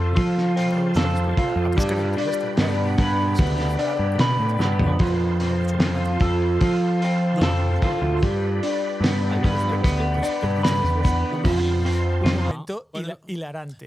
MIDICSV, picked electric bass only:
0, 0, Header, 1, 2, 480
1, 0, Start_track
1, 0, Tempo, 805369
1, 1057, Time_signature, 4, 2, 24, 8
1, 7459, End_track
2, 0, Start_track
2, 0, Title_t, "Picked electric bass"
2, 0, Program_c, 0, 34
2, 0, Note_on_c, 0, 41, 93
2, 78, Note_off_c, 0, 41, 0
2, 101, Note_on_c, 0, 53, 101
2, 555, Note_off_c, 0, 53, 0
2, 569, Note_on_c, 0, 41, 92
2, 791, Note_off_c, 0, 41, 0
2, 929, Note_on_c, 0, 41, 81
2, 1042, Note_off_c, 0, 41, 0
2, 1057, Note_on_c, 0, 43, 110
2, 1275, Note_off_c, 0, 43, 0
2, 1537, Note_on_c, 0, 43, 92
2, 1755, Note_off_c, 0, 43, 0
2, 1776, Note_on_c, 0, 43, 108
2, 1994, Note_off_c, 0, 43, 0
2, 2018, Note_on_c, 0, 38, 94
2, 2236, Note_off_c, 0, 38, 0
2, 2379, Note_on_c, 0, 43, 84
2, 2488, Note_off_c, 0, 43, 0
2, 2496, Note_on_c, 0, 47, 87
2, 2605, Note_off_c, 0, 47, 0
2, 2615, Note_on_c, 0, 45, 72
2, 2724, Note_off_c, 0, 45, 0
2, 2735, Note_on_c, 0, 43, 91
2, 2844, Note_off_c, 0, 43, 0
2, 2858, Note_on_c, 0, 41, 89
2, 2966, Note_off_c, 0, 41, 0
2, 2977, Note_on_c, 0, 41, 98
2, 3434, Note_off_c, 0, 41, 0
2, 3451, Note_on_c, 0, 41, 107
2, 3673, Note_off_c, 0, 41, 0
2, 3699, Note_on_c, 0, 41, 84
2, 3917, Note_off_c, 0, 41, 0
2, 3942, Note_on_c, 0, 53, 103
2, 4397, Note_off_c, 0, 53, 0
2, 4415, Note_on_c, 0, 41, 96
2, 4636, Note_off_c, 0, 41, 0
2, 4778, Note_on_c, 0, 38, 86
2, 4888, Note_off_c, 0, 38, 0
2, 4901, Note_on_c, 0, 43, 98
2, 5119, Note_off_c, 0, 43, 0
2, 5366, Note_on_c, 0, 43, 88
2, 5591, Note_off_c, 0, 43, 0
2, 5626, Note_on_c, 0, 43, 102
2, 5842, Note_off_c, 0, 43, 0
2, 5866, Note_on_c, 0, 38, 80
2, 6082, Note_off_c, 0, 38, 0
2, 6219, Note_on_c, 0, 43, 77
2, 6438, Note_off_c, 0, 43, 0
2, 6458, Note_on_c, 0, 40, 84
2, 6569, Note_off_c, 0, 40, 0
2, 6584, Note_on_c, 0, 40, 111
2, 6692, Note_off_c, 0, 40, 0
2, 6821, Note_on_c, 0, 41, 103
2, 7277, Note_off_c, 0, 41, 0
2, 7295, Note_on_c, 0, 41, 104
2, 7459, Note_off_c, 0, 41, 0
2, 7459, End_track
0, 0, End_of_file